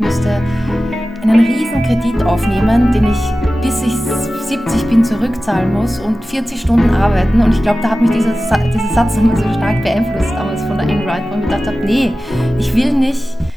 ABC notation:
X:1
M:4/4
L:1/16
Q:"Swing 16ths" 1/4=71
K:E
V:1 name="Clean electric guitar"
z4 D2 E4- E =G3 F2- | F12- F2 z2 | z4 D2 E2 G A3 =G E3 | F3 G F2 G8 z2 |]
V:2 name="Felt piano"
[G,B,DEB]2 z [G,B,DEB]2 z [G,B,EBd]2 z2 [A,CEGA]2 [=G,A,B,CEA]3 z | [F,A,C=DA]2 z [F,A,CDA]2 z [E,B,C^D=F^F]3 z [E,B,CD=F^F]4 z2 | [E,G,B,DG]2 z [E,G,B,DF]2 z [E,G,B,Gd]2 z2 [E,A,Cg]2 [E,=G,A,C=G]3 z | [=D,F,A,CF]2 z [D,F,A,CF]2 z [F,B,C^DE]3 z [F,B,CDE]4 z2 |]
V:3 name="Upright bass" clef=bass
E,,,4 z4 E,,, z G,,,2 A,,,2 C,,2 | =D,,4 z2 C,,3 z B,,,2 z3 ^D,, | E,,,4 z4 E,,, z G,,,2 A,,,2 C,,2 | =D,,4 z2 C,,3 z B,,,2 z3 ^D,, |]